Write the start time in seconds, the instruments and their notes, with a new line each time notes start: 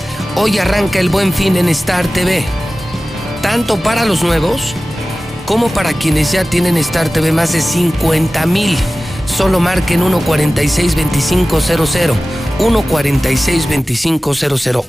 Already playing: fingered electric bass D1, distorted electric guitar D2 A2 D3
0.08 lead electric guitar C5
0.18 fingered electric bass D1, distorted electric guitar D2 A2 D3, lead electric guitar D5, snare, open hi-hat
0.40 distorted electric guitar D2 A2 D3, lead electric guitar D5
0.62 fingered electric bass D1, distorted electric guitar D2 A2 D3, kick, open hi-hat
0.86 distorted electric guitar D2 A2 D3
1.09 fingered electric bass D1, distorted electric guitar D2 A2 D3, snare, open hi-hat
1.32 fingered electric bass D1, distorted electric guitar D2 A2 D3
1.55 fingered electric bass D1, distorted electric guitar D2 A2 D3, open hi-hat
1.77 fingered electric bass D1, distorted electric guitar D2 A2 D3
2.01 fingered electric bass D1, distorted electric guitar D2 A2 D3, snare, open hi-hat
2.24 distorted electric guitar D2 A2 D3, lead electric guitar A4
2.46 fingered electric bass D1, distorted electric guitar D2 A2 D3, lead electric guitar D5, kick, open hi-hat
2.67 distorted electric guitar D2 A2 D3, lead electric guitar C5
2.91 fingered electric bass D1, distorted electric guitar D2 A2 D3, lead electric guitar C5, snare, open hi-hat
3.13 fingered electric bass D1, distorted electric guitar D2 A2 D3
3.25 lead electric guitar D5
3.37 fingered electric bass D1, distorted electric guitar D2 A2 D3, lead electric guitar E5, open hi-hat
3.60 fingered electric bass D1, distorted electric guitar D2 A2 D3
3.71 lead electric guitar D5
3.82 fingered electric bass D1, distorted electric guitar D2 A2 D3, lead electric guitar D5, snare, open hi-hat
4.05 distorted electric guitar D2 A2 D3, lead electric guitar A4
4.28 fingered electric bass D1, distorted electric guitar D2 A2 D3, kick, open hi-hat
4.51 distorted electric guitar D2 A2 D3
4.74 fingered electric bass D1, distorted electric guitar D2 A2 D3, snare, open hi-hat
4.97 fingered electric bass D1, distorted electric guitar D2 A2 D3
5.19 fingered electric bass D1, distorted electric guitar D2 A2 D3, open hi-hat
5.42 fingered electric bass D1, distorted electric guitar D2 A2 D3
5.64 fingered electric bass D1, distorted electric guitar D2 A2 D3, snare, open hi-hat
5.86 distorted electric guitar D2 A2 D3, lead electric guitar G4
6.09 fingered electric bass D1, distorted electric guitar D2 A2 D3, lead electric guitar D5, kick, open hi-hat
6.31 distorted electric guitar D2 A2 D3, lead electric guitar C5
6.55 fingered electric bass D1, distorted electric guitar D2 A2 D3, snare, open hi-hat
6.76 distorted electric guitar D2 A2 D3, lead electric guitar D5
6.80 fingered electric bass D1
7.02 fingered electric bass D1, distorted electric guitar D2 A2 D3, open hi-hat
7.25 fingered electric bass D1, distorted electric guitar D2 A2 D3
7.48 fingered electric bass D1, distorted electric guitar D2 A2 D3, snare, open hi-hat
7.70 distorted electric guitar D2 A2 D3
7.93 fingered electric bass D1, distorted electric guitar D2 A2 D3, kick, open hi-hat
8.15 distorted electric guitar D2 A2 D3
8.38 fingered electric bass D1, distorted electric guitar D2 A2 D3, snare, open hi-hat
8.62 fingered electric bass D1, distorted electric guitar D2 A2 D3
8.74 snare
8.84 fingered electric bass D1, distorted electric guitar D2 A2 D3, high tom
8.97 snare
9.06 fingered electric bass D1, distorted electric guitar D2 A2 D3, mid tom
9.19 kick
9.30 fingered electric bass D1, distorted electric guitar D2 A2 D3, snare
9.42 kick
9.53 distorted electric guitar D2 A2 D3, snare
9.64 floor tom
9.75 fingered electric bass D1, overdriven electric guitar D2 A2 D3, kick, ride
9.98 ride
10.20 fingered electric bass F1, overdriven electric guitar F2 C3 F3, snare, ride
10.43 fingered electric bass D1, overdriven electric guitar D2 A2, ride
10.66 fingered electric bass G1, overdriven electric guitar G2 D3 G3, kick, ride
10.89 fingered electric bass D1, overdriven electric guitar D2 A2 D3, kick, ride
11.11 snare, ride
11.34 fingered electric bass A1, overdriven electric guitar A2 E3 A3, kick, ride
11.56 fingered electric bass D1, overdriven electric guitar D2 A2 D3, kick, ride
11.79 ride
12.01 fingered electric bass F1, overdriven electric guitar F2 C3 F3, snare, ride
12.24 ride
12.45 fingered electric bass G1, overdriven electric guitar G2 D3 G3, kick, ride
12.68 fingered electric bass F1, overdriven electric guitar F2 C3 F3, kick, ride
12.90 muted overdriven electric guitar stroke, muted fingered electric bass stroke, muted distorted electric guitar stroke, snare, ride
13.14 fingered electric bass C2, overdriven electric guitar C3 G3 C4, kick, ride
13.35 fingered electric bass G1, distorted electric guitar G2 D3 G3, kick, ride
13.60 ride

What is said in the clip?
Hoy arranca el buen fin en Star TV. Tanto para los nuevos como para quienes ya tienen Star TV más de 50 mil. Solo marquen 146-2500. 146-2500.